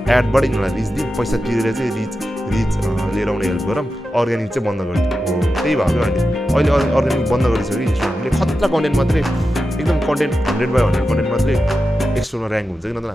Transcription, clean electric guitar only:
\new Staff \with { instrumentName = "Clean electric guitar" } { \time 4/4 \key ees \major \tempo 4 = 98 <aes c' g' bes'>8. <aes c' g' bes'>8. <aes c' g' bes'>8. <aes c' g' bes'>8 <aes c' g' bes'>8. <aes c' g' c''>8 | <aes c' g' bes'>8. <aes c' g' bes'>8. <aes c' g' bes'>8 r2 | <g ees' f' c''>8. <g ees' f' c''>8. <g ees' f' c''>8. <g ees' f' bes'>8 <g ees' f' c''>8. <g ees' f' ees''>8 | <g ees' f' c''>8. <g ees' f' c''>8. <g ees' f' c''>8. <g ees' f' bes'>8 <g ees' f' c''>8. <g ees' f' ees''>8 |
<aes c' g' bes'>8. <aes c' g' bes'>8. <aes c' g' bes'>8. <aes c' g' bes'>8 <aes c' g' bes'>8. <aes c' g' c''>8 | }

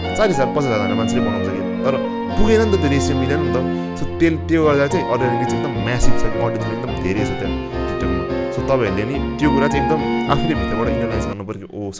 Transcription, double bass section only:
\new Staff \with { instrumentName = "Double bass section" } { \clef bass \time 4/4 \key bes \minor \tempo 4 = 106 r1 | r1 | bes,,8 bes,,8 bes,,8 bes,,8 bes,,8 bes,,8 bes,,8 bes,,8 | c,8 c,8 c,8 c,8 c,8 c,8 c,8 c,8 |
des,8 des,8 des,8 des,8 des,8 des,8 des,8 des,8 | }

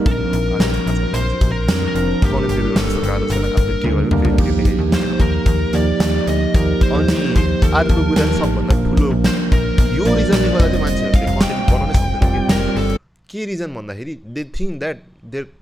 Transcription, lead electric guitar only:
\new Staff \with { instrumentName = "Lead electric guitar" } { \time 4/4 \key ees \lydian \tempo 4 = 111 bes'4 bes'4 \tuplet 3/2 { c''4 bes'8~ bes'8 bes'4 } | g'4 a'4 bes'4 r4 | r4 c''8 bes'4 d''4 ees''8 | bes'8 c''4 c''8 bes'4. r8 |
r4 c''8 bes'4 d''4 ees''8~ | ees''8 f''8 g''2 bes'8 a'8 | }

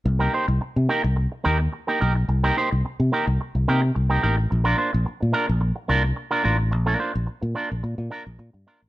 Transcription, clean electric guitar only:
\new Staff \with { instrumentName = "Clean electric guitar" } { \time 4/4 \key c \minor \tempo 4 = 108 r16 <bes ees' g' bes'>16 <bes ees' g' c''>16 r8. <bes ees' g' bes'>16 r8. <bes ees' g' bes'>16 r8 <bes ees' g' bes'>16 <bes ees' g' bes'>16 r16 | r16 <bes ees' g' bes'>16 <bes ees' g' c''>16 r8. <bes ees' g' bes'>16 r8. <bes ees' g' bes'>16 r8 <bes ees' g' bes'>16 <bes ees' g' bes'>16 r16 | r16 <bes d' f' bes'>16 <bes d' f' c''>16 r8. <bes d' f' bes'>16 r8. <bes d' f' bes'>16 r8 <bes d' f' bes'>16 <bes d' f' bes'>16 r16 | r16 <bes d' f' bes'>16 <bes d' f' c''>16 r8. <bes d' f' bes'>16 r8. <bes d' f' bes'>16 r8. <bes d' f' bes'>16 r16 | }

